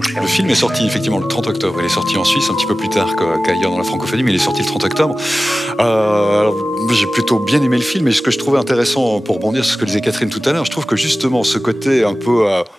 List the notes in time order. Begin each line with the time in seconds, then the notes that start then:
Already playing: A2
0.02 B3
0.15 E3 A4 A5
0.28 F#3
0.41 E3
0.54 B3
0.68 C#3 D#5 D#6
0.81 B4
0.94 E4
1.08 B4
1.21 E4 C#5 C#6
1.34 F#4
1.48 E4
1.61 B4
1.74 F3 C5 C6
1.80 C5 C6
1.87 A3 C5 C6
1.93 C6
1.97 E4 C5 C6
2.05 C5 C6
2.11 A3 C5 C6
2.16 C5 C6
2.23 C6
2.27 E4 C5 C6
2.35 C5 C6
2.40 F4 C5 C6
2.47 C6
2.53 A3 B4 B5
2.66 E4
2.81 A3 A4 A5
2.88 A4 A5
2.94 E4 A4 A5
3.01 A4 A5
3.07 A3 A5
3.12 A4 A5
3.19 E4 A4 A5
3.28 A4 A5
3.34 A3 A4 A5
3.40 A5
3.44 B3 A4 A5
3.51 A4 A5
3.59 A3 A4 A5
3.66 A4 A5
3.72 E4 A4 A5
3.79 A5
3.86 C#3
4.00 F4
4.12 D#4
4.26 F4
4.39 D#4 G#4 G#5
4.53 F4
4.66 D#4
4.80 F4
4.94 C#4 D#5 D#6
5.06 F4
5.20 D#4
5.33 F4
5.46 D#4 C#5 C#6
5.60 F4
5.75 D#4
5.89 F4
6.03 F3 C5 C6
6.10 C5 C6
6.17 A#4 C5 C6
6.24 C5 C6
6.30 D#4 C5 C6
6.37 C5 C6
6.44 A#4 C5 C6
6.52 C5 C6
6.59 D#4 C5 C6
6.66 C5 C6
6.73 F4 C5 C6
6.80 C5 C6
6.87 D#4 C5 C6
6.93 C5 C6
7.01 A#4 C5 C6
7.07 C5 C6
7.15 A#3 C5 C6
7.22 C5 C6
7.28 A#4 C5 C6
7.35 C5 C6
7.42 D#4 C5 C6
7.48 C5 C6
7.56 A#4 C5 C6
7.63 C5
7.72 D#4
7.86 F4
8.00 D#4
8.14 A#4
8.28 A#2 A#3 C#4 G#4
8.34 A#2 A#3 C#4 G#4
8.41 A#3 C#4 G#4
8.47 A#2 G#4
8.52 A#3 C#4 G#4
8.56 A#2
8.60 A#3 C#4 G#4
8.65 A#2 A#3 C#4
8.70 G#4
8.74 A#2 A#3 C#4 G#4
8.83 A#2 A#3 C#4 G#4
8.89 A#2 A#3 G#4
8.93 C#4 G#4
9.00 A#2 A#3 C#4
9.07 A#3 C#4 C5
9.13 A#2 A#3
9.17 C#4
9.23 A#2 A#3 C#4
9.34 A#2 A#3 C#4 C#5
9.42 A#2 A#3 C#4
9.50 A#2 A#3 C#4
9.57 A#3 C#4
9.62 A#2 A#3
9.68 A#2 C#4
9.73 A#3 C#4
9.80 A#2 A#3
9.85 A#3 C#4 D#5
9.92 A#2 C#4
9.96 A#3
10.02 A#2 A#3 C#4
10.11 A#2 A#3 C#4
10.19 A#2 A#3 C#4
10.26 A#2 A#3 C#4
10.33 A#3
10.41 A#2 F3 D#4 D5
10.94 A#2 F3 D#4 G4
11.01 A#2 F3 D#4 G4
11.09 F3 D#4 G4
11.15 A#2 D#4 G4
11.20 F3 D#4 G4
11.26 A#2 F3
11.30 D#4 G4
11.35 A#2 D#4 G4
11.40 F3 D#4
11.46 A#2 F3 G4
11.51 D#4 G4
11.56 A#2 F3 D#4
11.61 G4
11.66 A#2 F3 D#4 G4
11.75 A#2 F3 D#4 G4
11.83 F3 D#4 G4
11.89 A#2 D#4 G4
11.94 F3 D#4
11.99 A#2 F3 G4
12.06 A#2 D#4 G4
12.12 F3 D#4 G4
12.21 A#2 F3 D#4
12.28 A#2 F3 D#4
12.36 D#4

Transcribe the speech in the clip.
cher? Le film est sorti, effectivement, le 30 octobre. Il est sorti en Suisse un petit peu plus tard qu'ailleurs dans la francophonie, mais il est sorti le 30 octobre. alors, j'ai plutôt bien aimé le film, et ce que je trouvais intéressant, pour rebondir sur ce que disait Catherine tout à l'heure, je trouve que justement, ce côté un peu